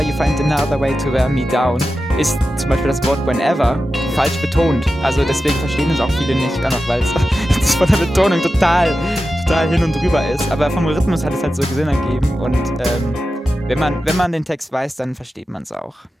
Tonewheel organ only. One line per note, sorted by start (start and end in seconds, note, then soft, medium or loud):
0.00 0.50 G#3 medium
0.00 0.50 C4 medium
0.00 0.50 C#4 medium
0.00 0.50 F4 medium
0.57 1.65 G#3 medium
0.57 1.65 A#3 medium
0.57 1.65 C#4 medium
0.57 1.65 F4 medium
2.10 2.37 G#3 medium
2.10 2.37 C4 medium
2.10 2.37 C#4 medium
2.10 2.37 F4 loud
2.41 2.95 G#3 medium
2.41 2.95 C4 medium
2.41 2.95 C#4 medium
2.41 2.95 F4 medium
3.02 4.10 G#3 medium
3.02 4.10 C4 medium
3.02 4.10 C#4 medium
3.02 4.10 F4 medium
4.55 4.82 G#3 medium
4.55 4.83 C4 medium
4.55 4.82 C#4 medium
4.55 4.82 F4 medium
4.86 5.40 F#3 medium
4.86 5.40 A#3 medium
4.86 5.40 C#4 medium
4.86 5.40 F4 medium
5.48 6.56 F#3 medium
5.48 6.56 A#3 medium
5.48 6.56 C#4 medium
5.48 6.56 F4 medium
7.01 7.28 F#3 medium
7.01 7.28 A#3 medium
7.01 7.28 C#4 medium
7.01 7.28 F#4 medium
7.32 7.86 G#3 medium
7.32 7.86 C4 medium
7.32 7.86 C#4 medium
7.32 7.86 F4 medium
7.94 9.02 G#3 medium
7.94 9.02 A#3 medium
7.94 9.01 C#4 medium
7.94 9.02 F4 medium
9.46 9.74 G#3 medium
9.46 9.74 C4 medium
9.46 9.74 C#4 medium
9.46 9.74 F4 medium
9.77 10.31 G#3 medium
9.77 10.31 C4 medium
9.77 10.31 C#4 medium
9.77 10.31 G#4 medium
10.38 11.47 G#3 medium
10.38 11.47 C4 medium
10.38 11.47 C#4 medium
10.38 11.47 F4 medium
11.92 12.19 G#3 medium
11.92 12.19 C4 medium
11.92 12.19 C#4 medium
11.92 12.19 F4 loud
12.22 12.77 G#3 medium
12.22 12.77 C4 medium
12.22 12.77 C#4 medium
12.22 12.77 F4 medium
12.84 13.93 G#3 medium
12.84 13.93 C#4 medium
12.84 13.93 G#4 medium
12.84 13.93 C5 medium
13.15 13.44 C#5 medium
13.45 13.60 D#5 medium
13.61 14.04 F5 medium
14.08 14.26 G#5 medium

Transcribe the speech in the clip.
you find another way to wear me down, ist zum Beispiel das Wort whenever falsch betont. Also deswegen verstehen es auch viele nicht, einfach weil es das von der Betonung total, total hin und drüber ist. Aber vom Rhythmus hat es halt so Sinn ergeben und ähm, wenn man, wenn man den Text weiß, dann versteht man es auch.